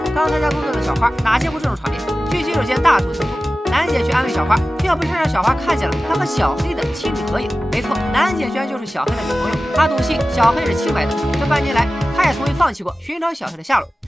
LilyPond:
<<
  \new Staff \with { instrumentName = "Grand piano" } { \time 4/4 \key e \lydian \tempo 4 = 133 fis'8 ais'2. r8 | r8 gis'4 gis'8 ais'4 gis'4 | fis'8 ais'2. r8 | r8 gis'4 gis'4. ais'8 gis'8~ |
gis'4. r2 r8 | gis'8 b'4 dis''4 cis''8 b'8 ais'8 | gis'8 gis'4. r2 | }
  \new Staff \with { instrumentName = "Synth keys" } { \time 4/4 \key e \lydian << { r1 | r1 | r2. ais''8 fis''8 | r1 |
r1 | r1 | r1 | } \\ { <b dis' fis'>4 r16 <b dis' gis'>16 <b dis' fis'>4.~ <b dis' fis'>16 r8. | <ais dis' gis'>4 r16 <ais dis' gis'>16 <ais dis' gis'>4.~ <ais dis' gis'>16 r8. | <ais dis' fis'>4 r16 <ais dis' fis'>16 <ais dis' fis'>4.~ <ais dis' fis'>16 r8. | <b cis' e'>4 r16 <b cis' dis'>16 <b cis' e'>4.~ <b cis' e'>16 r16 <gis ais fis'>8~ |
<gis ais fis'>4 r16 <gis ais fis'>16 <gis ais fis'>4.~ <gis ais fis'>16 r8. | <gis b e'>4.~ <gis b e'>16 r16 <gis b e'>4.~ <gis b e'>16 r16 | <gis cis' e'>4.~ <gis cis' e'>16 r16 <gis cis' e'>4.~ <gis cis' e'>16 r16 | } >> }
  \new Staff \with { instrumentName = "String machine" } { \time 4/4 \key e \lydian << { r1 | r1 | r1 | r1 |
r1 | <gis e'>1~ | <gis e'>1 | } \\ { r1 | r1 | r1 | r1 |
r1 | b1 | cis'1 | } >> }
  \new Staff \with { instrumentName = "FM bass" } { \clef bass \time 4/4 \key e \lydian b,,16 r16 b,,16 b,,16 b,,16 r16 b,,16 b,,16 b,,16 r16 b,,16 b,,16 b,,16 r16 b,16 r16 | gis,,16 r16 gis,,16 gis,,16 gis,,16 r16 gis,16 r16 gis,,16 r16 gis,,16 r16 gis,,16 r16 cis,16 r16 | dis,16 r16 dis,16 dis,16 dis,16 r16 dis,16 dis,16 dis,16 r16 dis,16 dis,16 dis,16 r16 dis16 r16 | cis,16 r16 cis,16 cis,16 cis,16 r16 cis16 r16 cis,16 r16 cis,16 r16 cis,16 r16 fis,,16 r16 |
fis,,16 r16 fis,,16 fis,,16 fis,,16 r16 fis,,16 fis,,16 r2 | e,,16 r16 e,,16 r16 e,,16 r16 e,16 r8 e,,16 r16 e,16 e,,16 r16 e,16 r16 | cis,16 cis,16 r16 cis,16 cis,16 cis16 cis,16 r16 cis,16 r16 cis16 r16 cis,16 r16 cis16 r16 | }
  \new DrumStaff \with { instrumentName = "Drums" } \drummode { \time 4/4 hh8 hh8 <hh sn>8 hh8 <hh bd>8 <hh bd>8 <hh sn>8 <hh bd>8 | <hh bd>8 hh8 <hh sn>8 hh8 <hh bd>8 <hh bd>8 <hh sn>8 hh8 | hh8 hh8 <hh sn>8 hh8 <hh bd>8 <hh bd>8 <hh sn>8 <hh bd>8 | <hh bd>8 hh8 <hh sn>8 hh8 <hh bd>8 <hh bd>8 <hh sn>8 hh8 |
hh8 hh8 <hh sn>8 hh8 r4 r4 | <cymc hh bd>8 hh8 <hh sn>8 hh8 <hh bd>8 <hh bd>8 <hh sn>8 hh8 | hh8 hh8 <hh sn>8 hh8 <hh bd>8 <hh bd>8 <hh sn>8 <hh bd>8 | }
>>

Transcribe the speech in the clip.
刚参加工作的小花哪见过这种场面？去洗手间大吐特吐，楠姐去安慰小花，却不是让小花看见了她和小黑的亲密合影。没错，楠姐居然就是小黑的女朋友。她笃信小黑是清白的，这半年来，她也从未放弃过寻找小黑的下落。